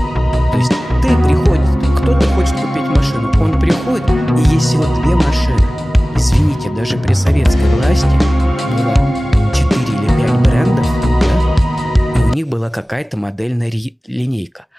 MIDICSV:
0, 0, Header, 1, 5, 480
1, 0, Start_track
1, 0, Tempo, 750000
1, 931, Time_signature, 4, 2, 24, 8
1, 7896, End_track
2, 0, Start_track
2, 0, Title_t, "Analog synth pad"
2, 0, Program_c, 0, 89
2, 0, Note_on_c, 0, 75, 67
2, 0, Note_on_c, 0, 82, 75
2, 0, Note_on_c, 0, 83, 82
2, 910, Note_off_c, 0, 75, 0
2, 910, Note_off_c, 0, 82, 0
2, 910, Note_off_c, 0, 83, 0
2, 929, Note_on_c, 0, 85, 90
2, 930, Note_on_c, 0, 60, 78
2, 930, Note_on_c, 0, 77, 74
2, 2594, Note_off_c, 0, 60, 0
2, 2594, Note_off_c, 0, 77, 0
2, 2594, Note_off_c, 0, 85, 0
2, 2611, Note_on_c, 0, 75, 70
2, 2613, Note_on_c, 0, 82, 74
2, 2613, Note_on_c, 0, 83, 81
2, 4275, Note_off_c, 0, 75, 0
2, 4275, Note_off_c, 0, 82, 0
2, 4276, Note_off_c, 0, 83, 0
2, 4773, Note_on_c, 0, 77, 71
2, 4773, Note_on_c, 0, 85, 85
2, 4775, Note_on_c, 0, 60, 85
2, 6435, Note_off_c, 0, 77, 0
2, 6435, Note_off_c, 0, 85, 0
2, 6437, Note_off_c, 0, 60, 0
2, 6452, Note_on_c, 0, 75, 71
2, 6452, Note_on_c, 0, 82, 78
2, 6453, Note_on_c, 0, 83, 81
2, 7896, Note_off_c, 0, 75, 0
2, 7896, Note_off_c, 0, 82, 0
2, 7896, Note_off_c, 0, 83, 0
2, 7896, End_track
3, 0, Start_track
3, 0, Title_t, "Synth keys"
3, 0, Program_c, 1, 88
3, 0, Control_c, 1, 64, 127
3, 0, Note_on_c, 1, 51, 78
3, 0, Note_on_c, 1, 58, 72
3, 0, Note_on_c, 1, 59, 74
3, 0, Note_on_c, 1, 66, 88
3, 658, Note_off_c, 1, 51, 0
3, 661, Note_off_c, 1, 58, 0
3, 664, Note_off_c, 1, 59, 0
3, 668, Note_off_c, 1, 66, 0
3, 686, Note_on_c, 1, 51, 89
3, 689, Note_on_c, 1, 58, 83
3, 692, Note_on_c, 1, 59, 84
3, 696, Note_on_c, 1, 66, 94
3, 901, Note_off_c, 1, 51, 0
3, 903, Note_off_c, 1, 58, 0
3, 904, Note_off_c, 1, 59, 0
3, 906, Note_off_c, 1, 66, 0
3, 922, Note_on_c, 1, 49, 83
3, 929, Note_on_c, 1, 56, 71
3, 936, Note_on_c, 1, 60, 69
3, 940, Control_c, 1, 64, 0
3, 942, Note_on_c, 1, 65, 86
3, 1068, Control_c, 1, 64, 127
3, 2579, Note_off_c, 1, 49, 0
3, 2583, Note_off_c, 1, 56, 0
3, 2586, Note_off_c, 1, 60, 0
3, 2589, Note_off_c, 1, 65, 0
3, 2607, Note_on_c, 1, 51, 91
3, 2610, Note_on_c, 1, 58, 81
3, 2613, Note_on_c, 1, 59, 85
3, 2616, Note_on_c, 1, 66, 105
3, 2621, Control_c, 1, 64, 0
3, 2720, Control_c, 1, 64, 127
3, 2822, Note_off_c, 1, 51, 0
3, 2823, Note_off_c, 1, 58, 0
3, 2825, Note_off_c, 1, 59, 0
3, 2826, Note_off_c, 1, 66, 0
3, 2844, Note_on_c, 1, 51, 82
3, 2850, Note_on_c, 1, 58, 74
3, 2857, Note_on_c, 1, 59, 72
3, 2863, Note_on_c, 1, 66, 91
3, 4288, Note_off_c, 1, 51, 0
3, 4291, Note_off_c, 1, 58, 0
3, 4294, Note_off_c, 1, 59, 0
3, 4297, Note_off_c, 1, 66, 0
3, 4761, Note_on_c, 1, 49, 83
3, 4768, Note_on_c, 1, 56, 75
3, 4774, Note_on_c, 1, 60, 78
3, 4779, Control_c, 1, 64, 0
3, 4780, Note_on_c, 1, 65, 93
3, 4880, Control_c, 1, 64, 127
3, 6419, Note_off_c, 1, 49, 0
3, 6422, Note_off_c, 1, 56, 0
3, 6425, Note_off_c, 1, 60, 0
3, 6428, Note_off_c, 1, 65, 0
3, 6448, Note_on_c, 1, 51, 93
3, 6452, Note_on_c, 1, 58, 83
3, 6455, Note_on_c, 1, 59, 82
3, 6458, Note_on_c, 1, 66, 100
3, 6460, Control_c, 1, 64, 0
3, 6558, Control_c, 1, 64, 127
3, 6662, Note_off_c, 1, 51, 0
3, 6664, Note_off_c, 1, 58, 0
3, 6666, Note_off_c, 1, 59, 0
3, 6667, Note_off_c, 1, 66, 0
3, 6682, Note_on_c, 1, 51, 84
3, 6689, Note_on_c, 1, 58, 71
3, 6694, Note_on_c, 1, 59, 78
3, 6701, Note_on_c, 1, 66, 89
3, 7896, Note_off_c, 1, 51, 0
3, 7896, Note_off_c, 1, 58, 0
3, 7896, Note_off_c, 1, 59, 0
3, 7896, Note_off_c, 1, 66, 0
3, 7896, End_track
4, 0, Start_track
4, 0, Title_t, "FM bass"
4, 0, Program_c, 2, 39
4, 99, Note_on_c, 2, 35, 95
4, 185, Note_off_c, 2, 35, 0
4, 211, Note_on_c, 2, 35, 91
4, 306, Note_off_c, 2, 35, 0
4, 338, Note_on_c, 2, 47, 89
4, 424, Note_off_c, 2, 47, 0
4, 577, Note_on_c, 2, 35, 94
4, 664, Note_off_c, 2, 35, 0
4, 693, Note_on_c, 2, 39, 91
4, 876, Note_off_c, 2, 39, 0
4, 932, Note_on_c, 2, 37, 97
4, 1116, Note_off_c, 2, 37, 0
4, 1171, Note_on_c, 2, 37, 81
4, 1266, Note_off_c, 2, 37, 0
4, 1297, Note_on_c, 2, 37, 95
4, 1607, Note_off_c, 2, 37, 0
4, 1892, Note_on_c, 2, 49, 86
4, 1987, Note_off_c, 2, 49, 0
4, 2135, Note_on_c, 2, 44, 82
4, 2228, Note_off_c, 2, 44, 0
4, 2257, Note_on_c, 2, 37, 89
4, 2344, Note_off_c, 2, 37, 0
4, 2738, Note_on_c, 2, 47, 101
4, 3094, Note_on_c, 2, 35, 81
4, 3103, Note_off_c, 2, 47, 0
4, 3187, Note_off_c, 2, 35, 0
4, 3218, Note_on_c, 2, 35, 94
4, 3527, Note_off_c, 2, 35, 0
4, 3937, Note_on_c, 2, 35, 96
4, 4048, Note_on_c, 2, 42, 100
4, 4057, Note_off_c, 2, 35, 0
4, 4145, Note_off_c, 2, 42, 0
4, 4774, Note_on_c, 2, 37, 100
4, 4957, Note_off_c, 2, 37, 0
4, 5013, Note_on_c, 2, 37, 84
4, 5107, Note_off_c, 2, 37, 0
4, 5138, Note_on_c, 2, 37, 96
4, 5448, Note_off_c, 2, 37, 0
4, 5733, Note_on_c, 2, 49, 86
4, 5827, Note_off_c, 2, 49, 0
4, 5972, Note_on_c, 2, 44, 82
4, 6067, Note_off_c, 2, 44, 0
4, 6099, Note_on_c, 2, 37, 102
4, 6185, Note_off_c, 2, 37, 0
4, 6579, Note_on_c, 2, 47, 102
4, 6935, Note_on_c, 2, 35, 80
4, 6944, Note_off_c, 2, 47, 0
4, 7028, Note_off_c, 2, 35, 0
4, 7058, Note_on_c, 2, 35, 101
4, 7368, Note_off_c, 2, 35, 0
4, 7779, Note_on_c, 2, 35, 101
4, 7865, Note_off_c, 2, 35, 0
4, 7896, End_track
5, 0, Start_track
5, 0, Title_t, "Drums"
5, 211, Note_on_c, 9, 42, 73
5, 275, Note_off_c, 9, 42, 0
5, 451, Note_on_c, 9, 42, 79
5, 452, Note_on_c, 9, 38, 115
5, 515, Note_off_c, 9, 42, 0
5, 516, Note_off_c, 9, 38, 0
5, 690, Note_on_c, 9, 42, 71
5, 754, Note_off_c, 9, 42, 0
5, 932, Note_on_c, 9, 36, 104
5, 932, Note_on_c, 9, 42, 86
5, 996, Note_off_c, 9, 36, 0
5, 996, Note_off_c, 9, 42, 0
5, 1173, Note_on_c, 9, 42, 70
5, 1237, Note_off_c, 9, 42, 0
5, 1412, Note_on_c, 9, 38, 116
5, 1415, Note_on_c, 9, 42, 82
5, 1476, Note_off_c, 9, 38, 0
5, 1479, Note_off_c, 9, 42, 0
5, 1646, Note_on_c, 9, 42, 82
5, 1710, Note_off_c, 9, 42, 0
5, 1891, Note_on_c, 9, 36, 111
5, 1894, Note_on_c, 9, 42, 88
5, 1955, Note_off_c, 9, 36, 0
5, 1958, Note_off_c, 9, 42, 0
5, 2131, Note_on_c, 9, 42, 70
5, 2135, Note_on_c, 9, 36, 98
5, 2195, Note_off_c, 9, 42, 0
5, 2199, Note_off_c, 9, 36, 0
5, 2367, Note_on_c, 9, 38, 103
5, 2374, Note_on_c, 9, 42, 82
5, 2431, Note_off_c, 9, 38, 0
5, 2438, Note_off_c, 9, 42, 0
5, 2609, Note_on_c, 9, 36, 57
5, 2610, Note_on_c, 9, 42, 72
5, 2673, Note_off_c, 9, 36, 0
5, 2674, Note_off_c, 9, 42, 0
5, 2847, Note_on_c, 9, 36, 122
5, 2848, Note_on_c, 9, 42, 87
5, 2911, Note_off_c, 9, 36, 0
5, 2912, Note_off_c, 9, 42, 0
5, 3085, Note_on_c, 9, 42, 80
5, 3149, Note_off_c, 9, 42, 0
5, 3330, Note_on_c, 9, 38, 106
5, 3333, Note_on_c, 9, 42, 90
5, 3394, Note_off_c, 9, 38, 0
5, 3397, Note_off_c, 9, 42, 0
5, 3571, Note_on_c, 9, 42, 76
5, 3574, Note_on_c, 9, 36, 104
5, 3635, Note_off_c, 9, 42, 0
5, 3638, Note_off_c, 9, 36, 0
5, 3700, Note_on_c, 9, 42, 55
5, 3764, Note_off_c, 9, 42, 0
5, 3807, Note_on_c, 9, 36, 108
5, 3807, Note_on_c, 9, 42, 80
5, 3871, Note_off_c, 9, 36, 0
5, 3871, Note_off_c, 9, 42, 0
5, 4047, Note_on_c, 9, 36, 55
5, 4047, Note_on_c, 9, 38, 33
5, 4055, Note_on_c, 9, 42, 74
5, 4111, Note_off_c, 9, 36, 0
5, 4111, Note_off_c, 9, 38, 0
5, 4119, Note_off_c, 9, 42, 0
5, 4418, Note_on_c, 9, 48, 55
5, 4482, Note_off_c, 9, 48, 0
5, 4531, Note_on_c, 9, 47, 73
5, 4595, Note_off_c, 9, 47, 0
5, 4650, Note_on_c, 9, 45, 76
5, 4714, Note_off_c, 9, 45, 0
5, 4769, Note_on_c, 9, 42, 68
5, 4773, Note_on_c, 9, 49, 112
5, 4774, Note_on_c, 9, 36, 123
5, 4833, Note_off_c, 9, 42, 0
5, 4837, Note_off_c, 9, 49, 0
5, 4838, Note_off_c, 9, 36, 0
5, 4896, Note_on_c, 9, 42, 46
5, 4960, Note_off_c, 9, 42, 0
5, 5009, Note_on_c, 9, 42, 98
5, 5073, Note_off_c, 9, 42, 0
5, 5134, Note_on_c, 9, 42, 63
5, 5198, Note_off_c, 9, 42, 0
5, 5250, Note_on_c, 9, 38, 127
5, 5250, Note_on_c, 9, 42, 73
5, 5314, Note_off_c, 9, 38, 0
5, 5314, Note_off_c, 9, 42, 0
5, 5375, Note_on_c, 9, 42, 49
5, 5439, Note_off_c, 9, 42, 0
5, 5496, Note_on_c, 9, 42, 116
5, 5560, Note_off_c, 9, 42, 0
5, 5617, Note_on_c, 9, 42, 69
5, 5681, Note_off_c, 9, 42, 0
5, 5731, Note_on_c, 9, 42, 58
5, 5732, Note_on_c, 9, 36, 113
5, 5795, Note_off_c, 9, 42, 0
5, 5796, Note_off_c, 9, 36, 0
5, 5858, Note_on_c, 9, 42, 47
5, 5922, Note_off_c, 9, 42, 0
5, 5971, Note_on_c, 9, 36, 112
5, 5974, Note_on_c, 9, 42, 92
5, 6035, Note_off_c, 9, 36, 0
5, 6038, Note_off_c, 9, 42, 0
5, 6101, Note_on_c, 9, 42, 65
5, 6165, Note_off_c, 9, 42, 0
5, 6214, Note_on_c, 9, 38, 117
5, 6215, Note_on_c, 9, 42, 64
5, 6278, Note_off_c, 9, 38, 0
5, 6279, Note_off_c, 9, 42, 0
5, 6336, Note_on_c, 9, 42, 52
5, 6400, Note_off_c, 9, 42, 0
5, 6455, Note_on_c, 9, 36, 57
5, 6455, Note_on_c, 9, 42, 95
5, 6519, Note_off_c, 9, 36, 0
5, 6519, Note_off_c, 9, 42, 0
5, 6576, Note_on_c, 9, 42, 66
5, 6640, Note_off_c, 9, 42, 0
5, 6686, Note_on_c, 9, 36, 127
5, 6692, Note_on_c, 9, 42, 65
5, 6750, Note_off_c, 9, 36, 0
5, 6756, Note_off_c, 9, 42, 0
5, 6816, Note_on_c, 9, 42, 49
5, 6880, Note_off_c, 9, 42, 0
5, 6934, Note_on_c, 9, 42, 103
5, 6998, Note_off_c, 9, 42, 0
5, 7053, Note_on_c, 9, 42, 64
5, 7117, Note_off_c, 9, 42, 0
5, 7174, Note_on_c, 9, 42, 71
5, 7175, Note_on_c, 9, 38, 127
5, 7238, Note_off_c, 9, 42, 0
5, 7239, Note_off_c, 9, 38, 0
5, 7296, Note_on_c, 9, 42, 49
5, 7360, Note_off_c, 9, 42, 0
5, 7408, Note_on_c, 9, 36, 114
5, 7413, Note_on_c, 9, 42, 96
5, 7472, Note_off_c, 9, 36, 0
5, 7477, Note_off_c, 9, 42, 0
5, 7536, Note_on_c, 9, 42, 75
5, 7600, Note_off_c, 9, 42, 0
5, 7651, Note_on_c, 9, 36, 107
5, 7652, Note_on_c, 9, 42, 59
5, 7715, Note_off_c, 9, 36, 0
5, 7716, Note_off_c, 9, 42, 0
5, 7779, Note_on_c, 9, 42, 46
5, 7843, Note_off_c, 9, 42, 0
5, 7896, End_track
0, 0, End_of_file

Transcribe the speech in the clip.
То есть ты приходишь, кто-то хочет купить машину, он приходит, и есть всего две машины. Извините, даже при советской власти было 4 или 5 брендов, да, и у них была какая-то модельная линейка.